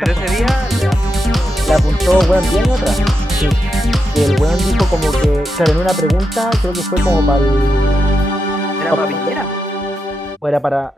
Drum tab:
HH |xxoxxxoxxxoxxxox|xxoxxxoxxxoxxxox|xxoxxxoxxxoxxxox|xxoxxxoxxxoxoxox|
CP |----x-------x---|----x----x--x---|----x-------x---|----x----x--x---|
BD |o---o---o---o---|o---o---o---o---|o---o---o---o---|o---o---o---o---|

HH |----------------|----------------|
CP |----------------|----------------|
BD |----------------|----------------|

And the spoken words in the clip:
Pero ese día le apuntó, pero. Le apuntó, weón, 10 años atrás. Sí. Que el weón dijo como que. Claro, en una pregunta, creo que fue como para el. Era para Piñera, po. O era para.